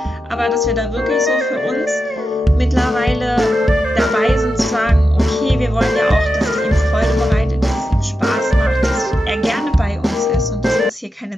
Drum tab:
SD |--------|--------|--oo--o-|--o---o-|
BD |--------|--------|o---o---|o---o---|

SD |--o---o-|--o-o-oo|--o---o-|--o---o-|
BD |o---o---|o---o---|o---o---|o---o---|

SD |--o---o-|
BD |o---o---|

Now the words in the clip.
Aber dass wir da wirklich so für uns mittlerweile dabei sind zu sagen, okay, wir wollen ja auch, dass es ihm Freude bereitet, dass es ihm Spaß macht, dass er gerne bei uns ist und dass das hier keine